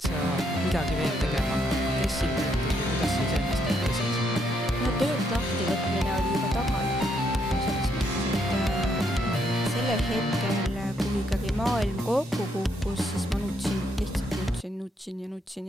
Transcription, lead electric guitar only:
X:1
M:4/4
L:1/8
Q:1/4=181
K:F
V:1 name="Lead electric guitar"
z2 f e f e d c | e6- e z | z2 f e f e d c | d6- d z |
z2 f f a a2 g | g2 b a2 g2 z | z2 f e f e f e | d6- d z |
z8 | z8 | z8 |]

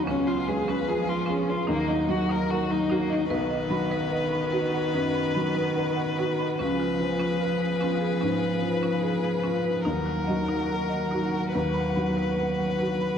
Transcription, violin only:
X:1
M:4/4
L:1/16
Q:1/4=73
K:Cblyd
V:1 name="Violin"
D F A c A F D F B, E G B G E B, E | =B16 | c16 | B8 =B8 |]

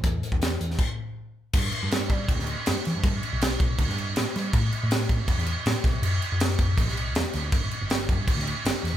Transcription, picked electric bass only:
X:1
M:4/4
L:1/16
Q:1/4=160
K:Glyd
V:1 name="Picked electric bass" clef=bass
E,,2 z E,,3 E,,2 z8 | G,,2 z G,,3 G,2 D,, D,,2 z G,, z E, G,, | G,,2 z B,,,3 B,,,2 D,, G,,3 A,, z G,2 | A,,2 z A,,3 A,,2 E,, E,,2 z A,, z B,,, B,,, |
F,,2 z F,,3 F,,2 A,,, B,,,3 E,, z D,,2 | G,,,2 z G,,,3 G,,2 D,, D,,2 z G,,, z E,, G,,, |]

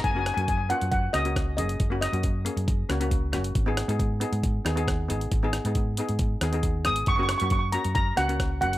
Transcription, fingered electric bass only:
X:1
M:4/4
L:1/16
Q:1/4=136
K:F#
V:1 name="Fingered electric bass" clef=bass
F,,,3 F,,4 F,,3 C,,4 F,,,2 | F,,,3 F,,4 F,,3 C,,4 F,,,2 | G,,,3 G,,4 G,,3 D,,4 G,,,2 | G,,,3 G,,4 G,,3 D,,4 G,,,2 |
F,,,3 F,,4 F,,3 C,,4 F,,,2 |]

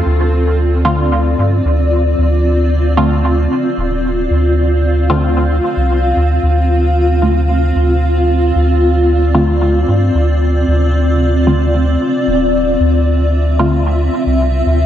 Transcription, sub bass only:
X:1
M:4/4
L:1/16
Q:1/4=113
K:Dm
V:1 name="Sub bass" clef=bass
D,,8- D,,2 G,,2 D,,4 | D,,8- D,,2 z2 D,,,4 | D,,8- D,,2 z C,,3 D,,2 | D,,8- D,,2 D,,6 |
D,,8- D,,2 G,,2 D,,4 | D,,8- D,,2 z2 D,,,4 | D,,8- D,,2 z C,,3 D,,2 |]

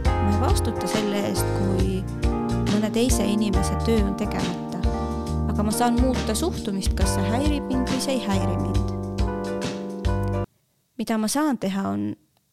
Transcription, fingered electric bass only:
X:1
M:4/4
L:1/16
Q:"Swing 16ths" 1/4=69
K:Eb
V:1 name="Fingered electric bass" clef=bass
F,,,3 z3 A,,,2 B,,,2 z B,,, z4 | E,,2 z C,, z2 D,,2 E,,2 z D,,3 z D,, | G,,,2 z =B,,, z2 G,,,4 A,,,2 z2 G,,,2 |]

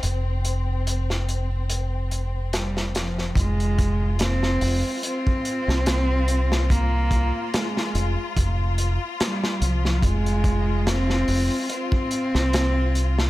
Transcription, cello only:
X:1
M:4/4
L:1/8
Q:"Swing 16ths" 1/4=72
K:Fm
V:1 name="Cello" clef=bass
z6 G, F, | A,2 C2 C4 | B,2 A,2 z2 G, F, | A,2 C2 C4 |]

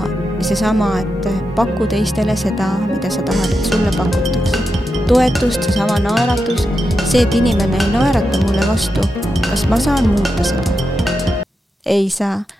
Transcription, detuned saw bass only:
X:1
M:4/4
L:1/8
Q:"Swing 16ths" 1/4=147
K:Fphr
V:1 name="Detuned saw bass" clef=bass
G,,,8 | D,,8 | F,,,3 C,, F,,,3 z | A,,,3 E,, z4 |
G,,,3 D,, G,,,4 | D,,3 A,,, z A,,,3 | F,,,3 C,, F,,,3 z |]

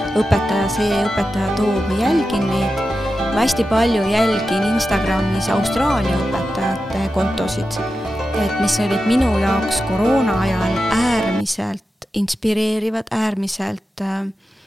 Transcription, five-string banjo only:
X:1
M:4/4
L:1/8
Q:"Swing" 1/4=210
K:Dmix
V:1 name="Five-string banjo"
D A, D A, D D A, D | B,2 G B, D G, D B, | E G G, E G G, G E | D D A, D D A, D D |
D D D D D A, D D | C E G C E G, E C | A, D D D D A, D D | [K:D] A, D A, D D D D D |
D D D A, D A, D A, | C E C A, E A, C A, |]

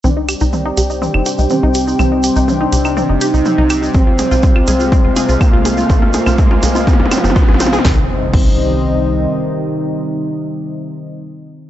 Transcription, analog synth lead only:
X:1
M:4/4
L:1/8
Q:1/4=123
K:Cm
V:1 name="Analog synth lead"
D6 C2- | C2 D3 E3 | C6 B,2- | B,2 A,3 F,3 |
E, z E,6- | E,8 |]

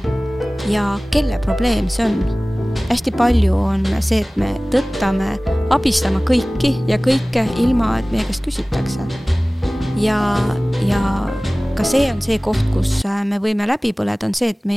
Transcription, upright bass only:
X:1
M:4/4
L:1/8
Q:"Swing" 1/4=111
K:G
V:1 name="Upright bass" clef=bass
C,,4 G,,,3 z | A,,,2 _E,,2 D,,3 z | G,,,4 D,,3 z | B,,,3 D,, G,,,4 |
[K:C] C,, z E,,2 C,,2 B,,,2 | G,,,2 F,,, z ^F,,,2 ^G,,,2 |]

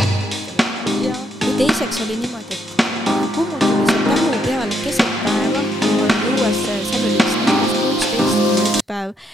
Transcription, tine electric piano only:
X:1
M:4/4
L:1/16
Q:"Swing 16ths" 1/4=109
K:Fm
V:1 name="Tine electric piano"
z6 [A,CEG]2 z2 [A,CEA]2 z4 | z6 [A,CEG] z3 [A,CEG]3 [A,CEB]2 z | z6 [A,CEG]2 z2 [A,CEA]2 z4 | z6 [A,CEG] z4 [A,CEG] z4 |]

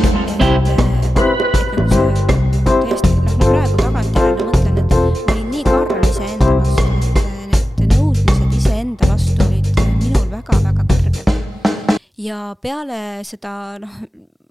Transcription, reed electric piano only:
X:1
M:4/4
L:1/8
Q:"Swing 16ths" 1/4=80
K:C
V:1 name="Reed electric piano"
z [CEGc] z [CEGc] z [CEGc] z [CEGc] | z [CFAc] z [CFAc] z [CFAc] z [CFAc] | z [CEGc] z6 | z8 |]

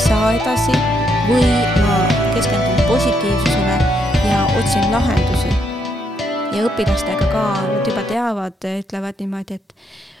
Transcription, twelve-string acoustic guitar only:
X:1
M:4/4
L:1/8
Q:1/4=88
K:Glyd
V:1 name="Twelve-string acoustic guitar"
E2 D C D C2 B, | E2 D C D C2 B, | E2 D C D C,2 B, |]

